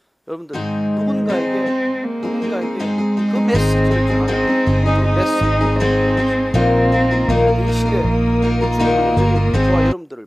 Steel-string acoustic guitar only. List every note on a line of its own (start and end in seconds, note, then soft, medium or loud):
0.53 1.27 G#2 medium
0.53 1.28 D#3 medium
0.53 1.29 G#3 medium
0.53 1.29 C4 medium
0.53 1.29 D#4 medium
0.53 1.30 G#4 medium
1.29 1.66 G#2 medium
1.29 1.67 D#3 medium
1.29 1.65 G#3 medium
1.29 1.66 C4 medium
1.29 1.66 D#4 medium
1.29 1.67 G#4 medium
1.66 2.23 G#3 soft
1.66 2.23 C4 medium
1.66 2.22 D#4 soft
1.66 2.21 G#4 soft
2.22 2.40 G#3 soft
2.22 2.42 C4 soft
2.22 2.42 D#4 soft
2.22 2.42 G#4 soft
2.42 2.60 G#3 soft
2.42 2.61 C4 soft
2.42 2.61 D#4 soft
2.42 2.60 G#4 soft
2.61 2.79 G#3 soft
2.61 2.79 C4 soft
2.61 2.79 D#4 soft
2.61 2.80 G#4 soft
2.79 2.98 G#2 medium
2.79 2.98 D#3 medium
2.79 2.98 G#3 medium
2.79 2.99 C4 medium
2.79 2.98 D#4 medium
2.79 2.97 G#4 medium
2.98 3.16 G#3 soft
2.98 3.16 C4 soft
2.98 3.17 D#4 soft
2.98 3.17 G#4 soft
3.17 3.36 G#3 medium
3.17 3.35 C4 medium
3.17 3.34 D#4 medium
3.17 3.34 G#4 medium
3.35 3.53 G#3 soft
3.35 3.54 C4 soft
3.35 3.54 D#4 soft
3.35 3.54 G#4 soft
3.54 3.92 G#2 medium
3.54 3.92 D#3 medium
3.54 3.89 G#3 medium
3.54 3.90 C4 medium
3.54 3.91 D#4 medium
3.54 3.92 G#4 medium
3.91 4.10 G#3 medium
3.91 4.10 C4 medium
3.91 4.09 D#4 medium
3.91 4.08 G#4 medium
4.09 4.27 G#3 soft
4.09 4.27 C4 soft
4.09 4.28 D#4 medium
4.09 4.28 G#4 medium
4.28 4.47 G#2 medium
4.28 4.47 D#3 medium
4.28 4.48 G#3 medium
4.28 4.48 C4 medium
4.28 4.47 D#4 medium
4.28 4.46 G#4 medium
4.47 4.65 G#3 soft
4.47 4.66 C4 soft
4.47 4.67 D#4 medium
4.47 4.67 G#4 soft
4.67 4.86 G#3 medium
4.67 4.86 C4 medium
4.67 4.86 D#4 medium
4.67 4.85 G#4 medium
4.86 5.41 G#3 soft
4.86 5.42 C4 soft
4.86 5.43 D#4 medium
4.86 5.42 G#4 medium
5.42 5.61 G#3 medium
5.42 5.61 C4 medium
5.42 5.61 D#4 medium
5.42 5.59 G#4 medium
5.61 5.79 G#3 soft
5.61 5.80 C4 soft
5.61 5.80 D#4 medium
5.61 5.79 G#4 medium
5.80 6.17 G#2 medium
5.80 6.17 D#3 medium
5.80 6.16 G#3 medium
5.80 6.17 C4 medium
5.80 6.18 D#4 medium
5.80 6.18 G#4 medium
6.17 6.54 G#3 medium
6.17 6.54 C4 medium
6.17 6.54 D#4 medium
6.17 6.55 G#4 medium
6.54 6.92 A#2 medium
6.54 6.92 D#3 medium
6.54 6.91 A#3 medium
6.54 6.91 D#4 medium
6.54 6.92 F4 medium
6.54 6.92 A#4 medium
6.92 7.11 A#3 medium
6.92 7.11 D#4 medium
6.92 7.10 F4 medium
6.92 7.10 A#4 medium
7.11 7.29 A#3 soft
7.11 7.29 D#4 soft
7.11 7.29 F4 soft
7.11 7.30 A#4 medium
7.29 7.48 A#2 medium
7.29 7.48 D#3 medium
7.29 7.48 A#3 medium
7.29 7.48 D#4 medium
7.29 7.47 F4 medium
7.29 7.46 A#4 medium
7.47 7.65 A#3 soft
7.47 7.67 D#4 soft
7.47 7.67 F4 soft
7.47 7.66 A#4 soft
7.67 7.86 A#3 medium
7.67 7.86 D#4 medium
7.67 7.85 F4 medium
7.67 7.84 A#4 medium
7.85 8.40 A#3 soft
7.85 8.41 D#4 soft
7.85 8.42 F4 soft
7.85 8.42 A#4 medium
8.42 8.61 A#3 soft
8.42 8.61 D#4 medium
8.42 8.60 F4 medium
8.42 8.59 A#4 medium
8.60 8.79 A#3 soft
8.60 8.79 D#4 soft
8.60 8.80 F4 medium
8.60 8.79 A#4 medium
8.79 9.17 A#2 medium
8.79 9.17 D#3 medium
8.79 9.16 A#3 medium
8.79 9.17 D#4 medium
8.79 9.17 F4 medium
8.79 9.18 A#4 medium
9.17 9.36 A#3 medium
9.17 9.36 D#4 medium
9.17 9.35 F4 medium
9.17 9.34 A#4 medium
9.35 9.54 A#3 soft
9.35 9.54 D#4 soft
9.35 9.55 F4 soft
9.35 9.54 A#4 medium
9.54 9.92 G#2 medium
9.54 9.92 D#3 medium
9.54 9.90 G#3 medium
9.54 9.91 C4 medium
9.54 9.92 D#4 medium
9.54 9.92 G#4 medium